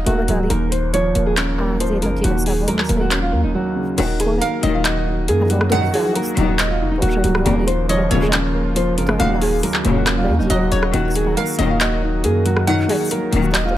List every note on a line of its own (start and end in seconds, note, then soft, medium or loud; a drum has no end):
0.00 0.52 D#3 medium
0.00 0.29 F#3 medium
0.00 0.07 A#3 medium
0.00 0.52 D#4 medium
0.00 0.50 D#5 loud
0.06 0.27 D#1 loud
0.06 0.50 A#3 medium
0.06 0.47 F#4 medium
0.06 closed hi-hat medium
0.28 0.49 C#1 loud
0.28 0.50 F#3 medium
0.28 closed hi-hat medium
0.49 1.13 D#1 loud
0.49 1.58 D#2 medium
0.49 0.69 A#4 loud
0.49 closed hi-hat medium
0.71 0.91 C5 medium
0.71 closed hi-hat medium
0.93 1.79 F3 medium
0.93 1.24 C#5 medium
0.93 closed hi-hat medium
1.15 2.04 D#1 loud
1.15 1.58 A#3 medium
1.15 closed hi-hat medium
1.26 1.36 G#4 medium
1.37 2.24 C#4 loud
1.37 1.78 A#4 medium
1.37 clap loud
1.37 closed hi-hat medium
1.59 2.24 A#3 medium
1.80 2.24 F3 medium
1.80 2.00 C5 medium
1.80 closed hi-hat medium
2.02 2.23 F#1 loud
2.02 2.24 C#3 medium
2.02 2.22 A#4 medium
2.02 closed hi-hat medium
2.23 2.66 D#1 loud
2.23 3.32 D#2 medium
2.23 2.43 F#4 medium
2.23 closed hi-hat medium
2.46 2.65 G#4 medium
2.46 open hi-hat medium
2.68 3.53 F#3 medium
2.68 2.98 A#4 medium
2.68 closed hi-hat medium
2.79 clap medium
2.89 3.34 D#1 loud
2.89 3.31 A#3 medium
2.89 closed hi-hat medium
3.01 3.20 F#4 medium
3.11 3.98 C#4 medium
3.11 clap loud
3.11 closed hi-hat medium
3.22 3.41 F4 medium
3.32 3.45 D#2 loud
3.32 3.98 A#3 medium
3.43 3.54 D#1 loud
3.43 3.53 D#4 medium
3.54 3.98 F#3 medium
3.54 3.95 F#4 medium
3.76 3.98 C#3 medium
3.98 4.40 D#1 loud
3.98 4.07 F#2 loud
3.98 4.07 A#2 loud
3.98 5.06 D#3 loud
3.98 4.07 D#3 loud
3.98 7.42 D#3 medium
3.98 7.42 F#3 medium
3.98 13.77 A#3 medium
3.98 7.42 F#4 medium
3.98 4.17 F#4 loud
3.98 closed hi-hat medium
3.98 crash loud
4.20 4.39 G#4 medium
4.20 closed hi-hat medium
4.41 5.27 A#3 medium
4.41 4.72 A#4 medium
4.41 4.62 F5 medium
4.41 closed hi-hat medium
4.63 5.30 D#1 loud
4.63 5.04 F#2 loud
4.63 5.04 A#2 loud
4.63 5.04 D#3 loud
4.63 5.05 D#4 medium
4.63 5.24 D#5 medium
4.63 closed hi-hat medium
4.74 4.84 F4 medium
4.85 5.26 F#4 medium
4.85 5.94 D#5 loud
4.85 clap loud
4.85 closed hi-hat medium
5.06 6.15 D#4 medium
5.28 5.90 F#2 loud
5.28 6.14 A#3 medium
5.28 5.48 G#4 medium
5.28 closed hi-hat medium
5.50 6.59 F#3 medium
5.50 5.69 F#4 medium
5.50 closed hi-hat medium
5.61 cross-stick medium
5.72 5.81 F#2 medium
5.72 5.81 A#2 medium
5.72 5.81 D#3 loud
5.72 6.81 D#3 medium
5.72 5.91 D#4 medium
5.72 6.55 F#5 loud
5.72 closed hi-hat medium
5.94 6.13 G#4 medium
5.94 open hi-hat medium
6.16 7.01 A#3 medium
6.16 6.46 A#4 medium
6.16 closed hi-hat medium
6.37 6.82 D#1 loud
6.37 6.78 F#2 loud
6.37 6.78 A#2 loud
6.37 6.78 D#3 loud
6.37 6.79 D#4 medium
6.37 closed hi-hat medium
6.48 6.67 F#4 medium
6.59 7.46 D#5 loud
6.59 clap loud
6.59 closed hi-hat medium
6.70 6.89 F4 medium
6.81 6.93 F1 loud
6.81 7.46 D#4 medium
6.91 7.02 D#1 loud
6.91 7.01 D#4 medium
7.02 7.23 D#1 loud
7.02 7.46 A#3 medium
7.02 7.43 F#4 medium
7.02 closed hi-hat medium
7.24 7.45 C#1 loud
7.24 7.46 F#3 medium
7.24 closed hi-hat medium
7.35 cross-stick medium
7.45 8.08 D#1 loud
7.45 8.54 D#2 medium
7.45 7.55 F2 loud
7.45 7.55 A#2 loud
7.45 9.18 C#3 medium
7.45 7.55 C#3 loud
7.45 9.18 F3 medium
7.45 9.18 F4 medium
7.45 7.65 A#4 loud
7.45 closed hi-hat medium
7.67 7.87 C5 medium
7.67 closed hi-hat medium
7.89 8.75 F3 medium
7.89 8.20 C#5 medium
7.89 8.10 D#5 medium
7.89 closed hi-hat medium
8.11 8.99 D#1 loud
8.11 8.52 F2 medium
8.11 8.52 A#2 loud
8.11 8.52 C#3 loud
8.11 8.53 A#3 medium
8.11 8.72 C#5 medium
8.11 closed hi-hat medium
8.22 8.32 G#4 medium
8.33 9.20 C#4 loud
8.33 clap loud
8.33 closed hi-hat medium
8.55 9.20 A#3 medium
8.76 9.20 F3 medium
8.76 8.96 C5 medium
8.76 closed hi-hat medium
8.98 9.19 F#1 loud
8.98 9.19 C#3 medium
8.98 9.17 A#4 medium
8.98 closed hi-hat medium
9.09 cross-stick medium
9.19 9.61 D#1 loud
9.19 10.28 D#2 medium
9.19 9.29 F#2 medium
9.19 9.29 A#2 loud
9.19 9.29 C#3 loud
9.19 10.92 C#3 medium
9.19 13.77 F#3 medium
9.19 13.77 F#4 medium
9.19 9.39 F#4 medium
9.19 10.03 F5 loud
9.19 closed hi-hat medium
9.42 9.61 G#4 medium
9.42 open hi-hat medium
9.63 10.49 F#3 medium
9.63 9.94 A#4 medium
9.63 closed hi-hat medium
9.74 clap medium
9.85 10.30 D#1 loud
9.85 10.26 F#2 loud
9.85 10.26 A#2 loud
9.85 10.26 C#3 loud
9.85 10.26 A#3 medium
9.85 closed hi-hat medium
9.96 10.15 F#4 medium
10.06 10.93 C#4 medium
10.06 cross-stick medium
10.06 clap loud
10.06 closed hi-hat medium
10.17 10.36 F4 medium
10.28 10.41 D#2 loud
10.28 10.93 A#3 medium
10.39 10.50 D#1 loud
10.39 10.49 D#4 medium
10.50 10.71 D#1 loud
10.50 10.94 F#3 medium
10.50 10.91 F#4 medium
10.50 10.71 D#5 medium
10.50 closed hi-hat medium
10.72 10.93 D#1 loud
10.72 10.94 C#3 medium
10.72 10.92 C#5 medium
10.72 closed hi-hat medium
10.83 cross-stick medium
10.94 11.35 D#1 loud
10.94 11.03 F#2 loud
10.94 11.03 A#2 medium
10.94 12.02 D#3 medium
10.94 13.77 D#3 medium
10.94 11.03 D#3 loud
10.94 11.13 F#4 loud
10.94 closed hi-hat medium
11.15 11.35 G#4 medium
11.15 closed hi-hat medium
11.37 12.22 A#3 medium
11.37 11.68 A#4 medium
11.37 11.58 F5 medium
11.37 closed hi-hat medium
11.59 12.26 D#1 loud
11.59 12.00 F#2 loud
11.59 12.00 A#2 loud
11.59 12.00 D#3 loud
11.59 12.01 D#4 medium
11.59 12.20 D#5 medium
11.59 closed hi-hat medium
11.69 11.79 F4 medium
11.80 12.21 F#4 medium
11.80 12.89 D#5 loud
11.80 clap loud
11.80 closed hi-hat medium
12.02 13.11 D#4 medium
12.24 12.86 F#2 loud
12.24 13.09 A#3 loud
12.24 12.44 G#4 medium
12.24 closed hi-hat medium
12.45 13.55 F#3 medium
12.45 12.65 F#4 medium
12.45 closed hi-hat medium
12.57 cross-stick medium
12.67 12.77 F#2 medium
12.67 12.77 A#2 medium
12.67 12.77 D#3 loud
12.67 13.76 D#3 loud
12.67 12.87 D#4 medium
12.67 13.50 F#5 loud
12.67 closed hi-hat medium
12.89 13.08 G#4 medium
12.89 open hi-hat medium
13.11 13.77 A#3 medium
13.11 13.42 A#4 medium
13.11 closed hi-hat medium
13.33 13.77 D#1 loud
13.33 13.74 F#2 medium
13.33 13.74 A#2 loud
13.33 13.74 D#3 loud
13.33 13.75 D#4 medium
13.33 closed hi-hat medium
13.44 13.63 F#4 medium
13.54 13.77 D#5 loud
13.54 clap loud
13.54 closed hi-hat medium
13.65 13.77 F4 medium